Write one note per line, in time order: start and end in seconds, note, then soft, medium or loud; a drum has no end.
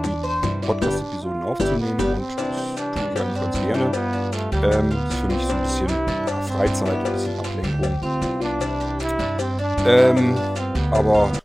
0.00 0.39 E2 medium
0.00 0.40 D4 medium
0.00 muted nylon-string guitar stroke medium
0.00 high bongo medium
0.00 long guiro medium
0.04 0.23 D5 medium
0.04 maracas medium
0.24 0.61 C5 medium
0.24 maracas soft
0.43 0.79 G2 medium
0.43 0.62 C3 medium
0.43 0.62 E3 medium
0.43 0.62 G3 medium
0.43 0.61 D4 medium
0.43 0.61 E4 medium
0.43 high bongo medium
0.43 low bongo medium
0.43 short guiro medium
0.43 maracas medium
0.62 0.80 G3 soft
0.62 0.80 D4 soft
0.62 0.81 E4 medium
0.62 0.81 D5 medium
0.62 short guiro medium
0.62 maracas soft
0.81 0.96 G1 medium
0.81 0.94 G3 loud
0.81 0.94 B3 medium
0.81 0.94 D4 loud
0.81 1.24 D4 medium
0.81 0.95 G4 medium
0.81 0.95 B4 medium
0.81 0.95 D5 medium
0.81 high bongo loud
0.81 long guiro loud
0.81 maracas medium
1.23 1.63 F4 loud
1.59 1.74 G1 medium
1.59 1.72 G3 medium
1.59 1.72 B3 medium
1.59 1.72 D4 medium
1.59 1.79 E4 medium
1.59 1.72 G4 loud
1.59 1.72 B4 medium
1.59 1.73 D5 medium
1.59 high bongo loud
1.59 long guiro loud
1.59 maracas loud
1.80 2.21 B3 medium
1.98 2.13 G1 medium
1.98 2.11 G3 loud
1.98 2.11 B3 loud
1.98 2.11 D4 loud
1.98 2.12 G4 loud
1.98 2.11 B4 medium
1.98 2.11 D5 medium
1.98 high bongo loud
1.98 long guiro loud
1.98 maracas loud
2.19 2.77 C4 loud
2.37 3.14 C3 medium
2.37 3.14 E3 medium
2.37 3.15 G3 medium
2.37 2.57 D4 medium
2.37 3.16 D4 medium
2.37 3.15 E4 medium
2.37 cowbell loud
2.37 maracas medium
2.57 2.95 G4 medium
2.57 maracas soft
2.77 3.14 D4 medium
2.77 cowbell medium
2.77 short guiro medium
2.77 maracas medium
2.96 3.50 G2 loud
2.96 3.15 D4 medium
2.96 cowbell medium
2.96 short guiro medium
2.96 maracas soft
3.15 3.38 B3 loud
3.15 3.35 G4 medium
3.15 muted nylon-string guitar stroke medium
3.15 cowbell loud
3.15 long guiro medium
3.15 maracas medium
3.35 3.77 C4 loud
3.35 3.73 D4 medium
3.35 maracas soft
3.54 4.46 G2 medium
3.54 3.73 E3 medium
3.54 3.73 G3 medium
3.54 3.73 D4 medium
3.54 3.73 E4 medium
3.54 cowbell medium
3.54 short guiro medium
3.54 maracas medium
3.74 3.94 E3 medium
3.74 3.92 G3 medium
3.74 3.93 D4 medium
3.74 3.94 D4 loud
3.74 3.93 E4 medium
3.74 4.12 G4 medium
3.74 cowbell medium
3.74 short guiro medium
3.74 maracas soft
3.93 4.71 G3 medium
3.93 4.70 B3 medium
3.93 4.35 B3 loud
3.93 4.71 F4 medium
3.93 cowbell loud
3.93 long guiro medium
3.93 maracas medium
4.13 4.32 D4 medium
4.13 maracas soft
4.32 4.53 A3 medium
4.32 4.51 F4 medium
4.32 cowbell medium
4.32 short guiro medium
4.32 maracas medium
4.52 5.06 D2 medium
4.52 4.94 G3 medium
4.52 4.90 G4 medium
4.52 cowbell medium
4.52 short guiro medium
4.52 maracas soft
4.71 muted nylon-string guitar stroke medium
4.71 cowbell loud
4.71 long guiro medium
4.71 maracas medium
4.91 5.33 B3 loud
4.91 5.29 F4 medium
4.91 maracas soft
5.10 6.01 C2 medium
5.10 5.29 G3 medium
5.10 5.29 B3 medium
5.10 5.28 F4 medium
5.10 cowbell medium
5.10 short guiro medium
5.10 maracas medium
5.29 5.49 B3 medium
5.29 5.91 C4 loud
5.29 5.48 F4 medium
5.29 5.49 D5 medium
5.29 short guiro medium
5.29 maracas soft
5.48 6.25 C3 medium
5.48 6.25 E3 medium
5.48 6.27 G3 medium
5.48 5.68 D4 medium
5.48 6.27 D4 medium
5.48 6.26 E4 medium
5.48 cowbell loud
5.48 long guiro medium
5.48 maracas medium
5.69 6.07 G4 medium
5.69 maracas soft
5.88 6.30 E4 loud
5.88 cowbell medium
5.88 short guiro medium
5.88 maracas medium
6.07 6.62 G2 loud
6.07 6.27 D4 medium
6.07 cowbell medium
6.07 short guiro medium
6.07 maracas soft
6.26 6.47 D4 loud
6.26 6.46 G4 medium
6.26 muted nylon-string guitar stroke medium
6.26 cowbell loud
6.26 long guiro medium
6.26 maracas medium
6.47 6.89 C4 loud
6.47 6.85 D4 medium
6.47 maracas soft
6.65 7.57 G2 medium
6.65 6.84 E3 medium
6.65 6.85 G3 medium
6.65 6.85 D4 medium
6.65 6.84 E4 medium
6.65 cowbell medium
6.65 short guiro medium
6.65 maracas medium
6.85 7.05 E3 medium
6.85 7.03 G3 medium
6.85 7.25 B3 loud
6.85 7.04 D4 medium
6.85 7.04 E4 medium
6.85 7.24 G4 medium
6.85 cowbell medium
6.85 short guiro medium
6.85 maracas soft
7.04 7.82 G3 medium
7.04 7.82 B3 medium
7.04 7.82 F4 medium
7.04 cowbell loud
7.04 long guiro medium
7.04 maracas medium
7.25 7.44 D4 medium
7.25 maracas soft
7.44 7.63 F4 medium
7.44 cowbell medium
7.44 short guiro medium
7.44 maracas medium
7.63 7.99 D2 medium
7.63 8.01 G4 medium
7.63 cowbell medium
7.63 short guiro medium
7.63 maracas soft
7.82 muted nylon-string guitar stroke medium
7.82 cowbell loud
7.82 long guiro medium
7.82 maracas medium
8.02 8.20 D2 medium
8.02 8.39 C4 loud
8.02 8.40 F4 medium
8.02 maracas soft
8.21 9.13 C2 medium
8.21 8.40 G3 medium
8.21 8.41 B3 medium
8.21 8.39 F4 medium
8.21 cowbell medium
8.21 short guiro medium
8.21 maracas medium
8.40 8.60 B3 medium
8.40 8.97 D4 loud
8.40 8.59 F4 medium
8.40 8.60 D5 medium
8.40 short guiro medium
8.40 maracas soft
8.60 9.37 C3 medium
8.60 9.37 E3 medium
8.60 9.38 G3 medium
8.60 8.80 D4 medium
8.60 9.39 D4 medium
8.60 9.38 E4 medium
8.60 cowbell loud
8.60 long guiro medium
8.60 maracas medium
8.80 9.18 G4 medium
8.80 maracas soft
9.00 9.37 E4 loud
9.00 cowbell medium
9.00 short guiro medium
9.00 maracas medium
9.19 9.74 G2 medium
9.19 9.38 D4 medium
9.19 cowbell medium
9.19 short guiro medium
9.19 maracas soft
9.38 9.58 C4 medium
9.38 9.58 G4 medium
9.38 muted nylon-string guitar stroke medium
9.38 cowbell loud
9.38 long guiro medium
9.38 maracas medium
9.59 9.96 D4 medium
9.59 10.01 D4 loud
9.59 maracas soft
9.77 10.69 G2 medium
9.77 9.96 E3 medium
9.77 9.97 G3 medium
9.77 9.96 D4 medium
9.77 9.95 E4 medium
9.77 cowbell medium
9.77 short guiro medium
9.77 maracas medium
9.97 10.17 E3 medium
9.97 10.14 G3 medium
9.97 10.16 D4 medium
9.97 10.16 E4 medium
9.97 10.20 E4 loud
9.97 10.35 G4 medium
9.97 cowbell medium
9.97 short guiro medium
9.97 maracas soft
10.16 10.93 G3 medium
10.16 10.93 B3 medium
10.16 10.57 D4 loud
10.16 10.93 F4 medium
10.16 cowbell loud
10.16 long guiro medium
10.16 maracas medium
10.37 10.55 D4 medium
10.37 maracas soft
10.56 10.78 C4 medium
10.56 10.75 F4 medium
10.56 cowbell medium
10.56 short guiro medium
10.56 maracas medium
10.75 11.11 D2 loud
10.75 11.15 B3 medium
10.75 11.13 G4 medium
10.75 cowbell medium
10.75 short guiro medium
10.75 maracas soft
10.94 muted nylon-string guitar stroke medium
10.94 cowbell loud
10.94 long guiro medium
10.94 maracas medium
11.14 11.32 D2 medium
11.14 11.39 B3 loud
11.14 11.39 F4 medium
11.14 maracas soft
11.33 11.39 C2 medium
11.33 11.39 G3 medium
11.33 11.39 B3 medium
11.33 11.39 F4 medium
11.33 cowbell medium
11.33 short guiro medium
11.33 maracas medium